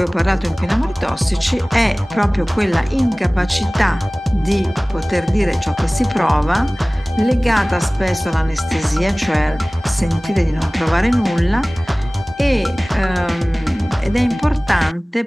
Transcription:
0.07 acid bass E2, closed hi-hat
0.19 acid bass E2, kick, closed hi-hat
0.29 acid bass E3, string section G5
0.45 acid bass E2, open hi-hat
0.58 acid bass E2, closed hi-hat
0.70 acid bass G2, kick, clap, closed hi-hat
0.83 acid bass G3, closed hi-hat
0.96 acid bass E2, open hi-hat
1.08 acid bass E2, closed hi-hat
1.21 acid bass E3, kick, closed hi-hat, mid tom
1.34 acid bass E3
1.46 acid bass E2, open hi-hat
1.59 acid bass E2, closed hi-hat
1.72 acid bass G2, kick, clap, closed hi-hat
1.85 acid bass G3, closed hi-hat, mid tom
1.97 acid bass G2, open hi-hat
2.10 acid bass E3, closed hi-hat
2.23 acid bass E2, kick, closed hi-hat
2.36 acid bass E3
2.48 acid bass E2, clap, open hi-hat
2.61 acid bass E2, closed hi-hat
2.73 acid bass G2, kick, clap, closed hi-hat
2.86 acid bass E2, closed hi-hat
2.99 acid bass G2, open hi-hat
3.12 acid bass E3, closed hi-hat
3.24 acid bass E2, kick, closed hi-hat
3.37 acid bass E3
3.50 acid bass E2, open hi-hat
3.63 acid bass E2, closed hi-hat
3.75 acid bass G2, kick, clap, closed hi-hat
3.88 acid bass B2, closed hi-hat
4.01 acid bass G2, open hi-hat
4.13 acid bass E2, closed hi-hat
4.26 acid bass E2, kick, closed hi-hat
4.39 acid bass E3
4.51 acid bass E2, open hi-hat
4.64 acid bass E2, closed hi-hat
4.77 acid bass G2, kick, clap, closed hi-hat
4.90 acid bass G3, closed hi-hat
5.02 acid bass E2, open hi-hat
5.15 acid bass E2, closed hi-hat
5.28 acid bass E3, kick, closed hi-hat, mid tom
5.41 acid bass E3, closed hi-hat
5.53 acid bass E2, open hi-hat
5.66 acid bass E2, closed hi-hat
5.79 acid bass G2, kick, clap, closed hi-hat
5.91 acid bass G3, closed hi-hat, mid tom
6.04 acid bass G2, open hi-hat
6.17 acid bass E3, closed hi-hat
6.29 acid bass E2, kick, closed hi-hat
6.42 acid bass E3, closed hi-hat
6.55 acid bass E2, kick, clap, open hi-hat
6.68 acid bass G2, closed hi-hat
6.80 acid bass E3, kick, clap, closed hi-hat
6.93 acid bass E2, closed hi-hat
7.06 acid bass E2, open hi-hat
7.19 acid bass F2, closed hi-hat
7.31 acid bass E2, kick, closed hi-hat
7.44 acid bass E3
7.57 acid bass E2, snare, open hi-hat, high woodblock
7.69 acid bass E2, closed hi-hat
7.82 acid bass G2, kick, clap, closed hi-hat
7.95 acid bass B2, closed hi-hat
8.07 acid bass G2, open hi-hat
8.20 acid bass E2, closed hi-hat
8.33 acid bass E2, kick, closed hi-hat
8.46 acid bass E3
8.58 acid bass E2, open hi-hat, high woodblock
8.71 acid bass E2, snare, closed hi-hat
8.84 acid bass G2, kick, clap, closed hi-hat
8.96 acid bass G3, closed hi-hat, high woodblock
9.09 acid bass E2, open hi-hat
9.22 acid bass E2, snare, closed hi-hat
9.35 acid bass E3, kick, closed hi-hat, mid tom
9.47 acid bass E3
9.60 acid bass E2, snare, open hi-hat, high woodblock
9.73 acid bass E2, closed hi-hat
9.85 acid bass G2, kick, clap, closed hi-hat
9.98 acid bass G3, closed hi-hat, mid tom
10.11 acid bass G2, open hi-hat
10.24 acid bass E3, closed hi-hat
10.36 acid bass E2, kick, closed hi-hat
10.49 acid bass E3
10.62 acid bass E2, clap, open hi-hat
10.74 acid bass E2, snare, closed hi-hat
10.87 acid bass G2, kick, clap, closed hi-hat
11.00 acid bass E2, closed hi-hat
11.12 acid bass G2, open hi-hat, high woodblock
11.25 acid bass E3, snare, closed hi-hat
11.38 acid bass E2, kick, closed hi-hat
11.51 acid bass E3
11.63 acid bass E2, snare, open hi-hat, high woodblock
11.76 acid bass E2, closed hi-hat
11.89 acid bass G2, kick, clap, closed hi-hat
12.02 acid bass B2, closed hi-hat
12.14 acid bass G2, open hi-hat
12.27 acid bass E2, closed hi-hat
12.40 acid bass E2, kick, closed hi-hat
12.52 acid bass E3
12.65 acid bass E2, open hi-hat, high woodblock
12.78 acid bass E2, snare, closed hi-hat
12.90 acid bass G2, kick, clap, closed hi-hat
13.03 acid bass G3, closed hi-hat, high woodblock
13.16 acid bass E2, open hi-hat
13.29 acid bass E2, snare, closed hi-hat
13.41 acid bass E3, kick, closed hi-hat, mid tom
13.54 acid bass E3, snare, closed hi-hat
13.67 acid bass E2, snare, open hi-hat, high woodblock
13.80 acid bass E2, closed hi-hat
13.92 acid bass G2, kick, clap, closed hi-hat
14.05 acid bass G3, closed hi-hat, mid tom
14.18 acid bass G2, open hi-hat
14.30 acid bass E3, snare, closed hi-hat
14.43 acid bass E2, kick, closed hi-hat
14.56 acid bass E3, closed hi-hat
14.68 acid bass E2, kick, clap, open hi-hat
14.81 acid bass E2, snare, closed hi-hat

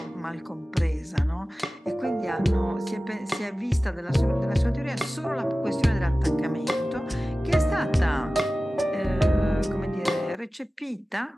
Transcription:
Already playing: upright piano D#3 A#3 G4 G#4 D5 F5
0.77 kick, closed hi-hat
1.18 kick
1.60 cross-stick, closed hi-hat
1.86 upright piano F4 D5
2.04 upright piano A4 F5
2.28 upright piano A#4 G5
2.39 upright piano G3
2.43 upright piano F4, kick, closed hi-hat
2.48 upright piano A4
2.52 upright piano A#4
2.87 closed hi-hat
3.29 cross-stick, closed hi-hat
3.72 kick
4.09 upright piano C3
4.13 upright piano A#3, kick, closed hi-hat
4.18 upright piano E4
4.22 upright piano C5
4.29 upright piano C#5
4.56 kick, closed hi-hat
4.97 cross-stick, closed hi-hat
5.24 upright piano G4 E5
5.42 upright piano E4 C#5
5.66 upright piano C#4 A#4
5.83 upright bass C2, french horn section C3 A#3 C4 G4, kick, closed hi-hat
6.25 upright piano D#3 A#3 D4, shaker
6.67 upright piano C5, cross-stick, closed hi-hat, tambourine
6.94 muted upright bass stroke
7.10 upright bass A#1, shaker
7.53 upright piano D3 D#3 A#3 D#5, kick, closed hi-hat
7.94 upright bass G1, kick, shaker
8.36 upright piano D#5, cross-stick, closed hi-hat, tambourine
8.78 upright piano D5, shaker
9.04 upright bass E1
9.21 upright bass F1, french horn section F3 C4 F4, upright piano G3 G#3 D#4 D#5, kick, closed hi-hat
9.63 upright bass F1, shaker
10.05 upright piano C5, cross-stick, closed hi-hat, tambourine

